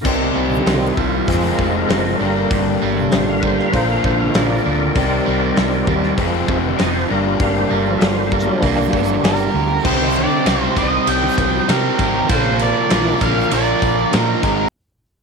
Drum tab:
CC |x---------------|----------------|----------------|----------------|
RD |----------------|----------------|----------------|----------------|
HH |----o---o---o---|o---o---o---o---|o---o---o---o---|o---o---o---o---|
SD |----o-------o---|----o--o----o---|----o--o----o---|----o-------o---|
BD |o-----o-o-o-----|o-----o-o-o-----|o-----o-o-o-----|o-----o-o-o-----|

CC |x---------------|----------------|
RD |--x-x-x-x-x-x-x-|x-x-x-x-x-x-x-x-|
HH |----------------|----------------|
SD |----o-------o---|----o-------o---|
BD |o-----o---o---o-|o-----o---o---o-|